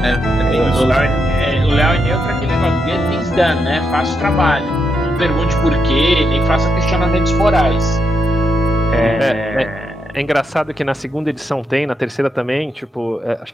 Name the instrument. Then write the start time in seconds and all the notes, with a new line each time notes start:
pipe organ
Already playing: E1 E2 F#3 G5
0.23 A1 A2 A3 E5
0.58 F1 F2 B3
0.77 G1 G2
0.95 A1 A2 C4
1.14 F1 F2
1.52 G1 G2
1.70 A1 A2 D4 F5
1.91 B1 B2
2.09 B3
2.29 C2 C3
2.48 E2 E3 E4 E5
2.91 F2 F3 D4
3.32 E2 E3 C4 G#5
3.75 B3
3.97 C4
4.20 D2 D3 D4 B4
4.68 C2 C3 E4
4.94 F4
5.18 A1 A2 E3 A3 E4 C#5